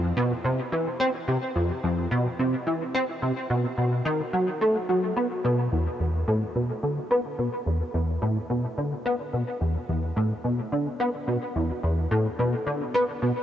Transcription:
0.00 0.12 F2 medium
0.17 0.32 B2 loud
0.44 0.60 C3 medium
0.72 0.88 E3 medium
1.00 1.09 C4 loud
1.28 1.37 C3 medium
1.56 1.71 F2 medium
1.84 2.07 F2 medium
2.11 2.27 B2 loud
2.39 2.55 C3 medium
2.67 2.82 E3 medium
2.95 3.04 C4 loud
3.22 3.32 C3 medium
3.50 3.66 B2 medium
3.78 4.01 B2 medium
4.05 4.21 D#3 loud
4.33 4.49 F#3 medium
4.61 4.77 A3 medium
4.89 5.12 F#3 medium
5.17 5.26 B3 medium
5.44 5.68 B2 loud
5.72 5.88 E2 medium
6.00 6.24 E2 medium
6.28 6.43 A2 loud
6.55 6.71 B2 medium
6.83 6.99 D3 medium
7.11 7.20 B3 medium
7.39 7.48 B2 medium
7.66 7.82 E2 medium
7.94 8.18 E2 medium
8.22 8.38 A2 medium
8.50 8.66 B2 medium
8.78 8.93 D3 medium
9.06 9.15 B3 medium
9.33 9.43 B2 medium
9.61 9.77 E2 medium
9.89 10.12 E2 medium
10.16 10.32 A2 loud
10.44 10.60 B2 medium
10.72 10.88 D3 medium
11.00 11.09 B3 medium
11.28 11.37 B2 medium
11.56 11.71 E2 medium
11.83 12.07 E2 medium
12.11 12.27 A2 loud
12.39 12.55 B2 medium
12.67 12.82 D3 medium
12.94 13.04 B3 loud
13.22 13.32 B2 medium

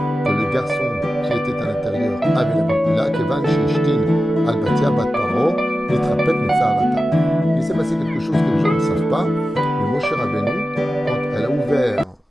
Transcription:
0.00 0.40 D3 medium
0.00 0.40 G3 medium
0.00 0.41 B3 medium
0.00 0.41 G4 medium
0.00 0.24 B4 medium
0.26 0.67 D5 medium
0.40 1.01 D3 medium
0.40 1.01 G3 medium
0.40 1.02 B3 medium
0.40 1.02 G4 medium
0.70 1.27 D5 medium
1.02 1.62 D3 medium
1.02 1.62 G3 medium
1.02 1.63 B3 medium
1.02 1.63 G4 medium
1.31 2.22 D5 loud
1.62 1.93 D3 medium
1.62 1.93 G3 medium
1.62 1.94 B3 medium
1.62 1.93 G4 medium
1.94 2.25 G3 soft
1.94 2.25 B3 soft
1.94 2.24 G4 medium
2.22 2.54 D3 medium
2.22 2.55 E3 medium
2.22 2.55 A3 medium
2.22 2.54 D4 medium
2.22 2.53 E4 medium
2.22 2.72 E5 loud
2.54 2.84 A3 soft
2.54 2.85 D4 soft
2.54 2.84 E4 soft
2.69 3.11 C#5 loud
2.84 3.45 E3 medium
2.84 3.46 A3 medium
2.84 3.47 D4 medium
2.84 3.46 E4 medium
3.14 3.44 B4 medium
3.44 4.09 D3 medium
3.44 4.05 E3 medium
3.44 4.06 A3 medium
3.44 4.07 D4 medium
3.44 4.07 E4 medium
3.44 3.74 A4 loud
3.75 4.66 A4 medium
4.06 4.37 E3 medium
4.06 4.37 A3 medium
4.06 4.37 D4 medium
4.06 4.35 E4 medium
4.36 4.67 A3 soft
4.36 4.68 D4 medium
4.36 4.67 E4 medium
4.66 4.98 D3 medium
4.66 4.98 F#3 medium
4.66 4.98 A3 medium
4.66 4.97 B3 medium
4.66 4.96 F#4 medium
4.66 5.16 B4 medium
4.98 5.28 A3 soft
4.98 5.29 B3 soft
4.98 5.28 F#4 soft
5.14 5.57 D5 loud
5.28 5.88 F#3 medium
5.28 5.89 A3 medium
5.28 5.89 B3 medium
5.28 5.89 F#4 medium
5.58 6.18 D5 loud
5.88 7.11 D3 medium
5.88 6.48 F#3 medium
5.88 6.50 A3 medium
5.88 6.50 B3 medium
5.88 6.51 F#4 medium
6.19 6.48 D5 loud
6.49 6.80 F#3 soft
6.49 6.81 A3 medium
6.49 6.80 B3 medium
6.49 6.79 F#4 medium
6.49 6.94 F#5 loud
6.80 7.11 A3 soft
6.80 7.11 B3 medium
6.80 7.11 F#4 medium
6.97 8.15 E5 loud
7.11 7.42 D3 medium
7.11 7.42 E3 medium
7.11 7.42 A3 medium
7.11 7.42 D4 medium
7.11 7.41 E4 medium
7.42 7.72 A3 soft
7.42 7.72 D4 soft
7.42 7.72 E4 soft
7.72 8.32 E3 medium
7.72 8.32 A3 medium
7.72 8.34 D4 medium
7.72 8.33 E4 medium
8.32 8.96 D3 medium
8.32 8.92 E3 medium
8.32 8.94 A3 medium
8.32 8.95 D4 medium
8.32 8.94 E4 loud
8.65 9.56 A4 medium
8.93 9.24 E3 medium
8.93 9.25 A3 medium
8.93 9.24 D4 medium
8.93 9.23 E4 medium
9.25 9.55 A3 soft
9.25 9.55 D4 soft
9.25 9.55 E4 soft
9.55 9.85 D3 medium
9.55 9.85 G3 medium
9.55 9.86 B3 medium
9.55 9.84 G4 medium
9.55 10.04 B4 loud
9.86 10.16 G3 soft
9.86 10.16 B3 soft
9.86 10.16 G4 soft
10.03 10.46 D5 loud
10.16 10.75 D3 soft
10.16 10.75 G3 medium
10.16 10.76 B3 medium
10.16 10.76 G4 medium
10.47 11.06 D5 loud
10.76 11.36 D3 medium
10.76 11.37 G3 medium
10.76 11.37 B3 medium
10.76 11.38 G4 medium
11.07 11.98 D5 loud
11.37 11.67 D3 medium
11.37 11.68 G3 medium
11.37 11.68 B3 medium
11.37 11.67 G4 medium
11.68 11.99 G3 soft
11.68 11.99 B3 soft
11.68 11.98 G4 medium
11.98 12.03 D3 medium
11.98 12.03 A3 medium
11.98 12.03 D4 medium
11.98 12.03 E4 medium
11.98 12.03 E5 loud

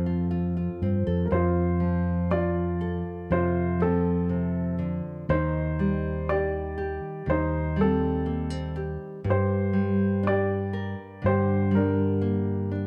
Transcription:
0.00 0.68 F2 medium
0.00 1.29 F2 medium
0.00 1.79 F3 soft
0.00 0.81 C4 soft
0.00 0.80 F4 soft
0.00 0.79 A4 medium
0.06 0.30 F4 soft
0.31 0.55 F4 soft
0.57 1.26 F4 soft
0.82 1.05 G2 medium
0.82 1.27 C4 soft
1.07 1.30 F2 medium
1.07 1.26 A4 soft
1.26 1.33 A#4 medium
1.31 5.29 F2 medium
1.31 3.02 F2 medium
1.31 2.29 F4 medium
1.31 2.35 C5 medium
1.80 3.79 F3 soft
2.31 5.23 F4 soft
2.31 3.28 F4 medium
2.31 3.34 D5 medium
2.81 5.23 A4 medium
3.31 5.00 F2 medium
3.31 3.81 C3 medium
3.31 3.79 F4 medium
3.31 3.83 C5 medium
3.80 5.30 F3 medium
3.80 4.77 C4 medium
3.80 4.77 A4 medium
4.29 4.78 C3 soft
4.79 5.29 D3 medium
5.29 6.98 D#2 medium
5.29 7.25 D#3 medium
5.29 6.26 D#4 medium
5.29 6.32 C5 medium
5.79 7.75 G3 soft
6.29 6.77 G4 medium
6.29 7.25 G4 medium
6.29 7.31 D5 medium
6.78 8.75 G4 medium
7.26 8.96 D#2 medium
7.26 9.19 D#3 medium
7.26 7.80 C5 medium
7.31 7.76 D#4 medium
7.76 9.19 G3 medium
7.81 8.74 C4 medium
7.81 8.74 A4 medium
8.26 8.50 A#3 soft
8.50 9.25 C4 soft
8.76 9.20 G4 medium
9.24 12.86 G2 medium
9.24 10.94 G2 medium
9.30 10.23 G4 medium
9.30 10.23 C5 medium
9.73 11.70 G3 medium
10.23 12.70 D4 medium
10.27 11.22 G4 medium
10.27 11.28 D5 medium
10.73 12.86 A#4 medium
11.22 12.86 G2 medium
11.22 12.86 D3 medium
11.26 11.72 G4 medium
11.26 11.71 C5 medium
11.71 12.86 G3 medium
11.71 12.69 A#4 medium
11.77 12.70 D4 medium
12.21 12.86 A#3 soft
12.72 12.86 D4 soft

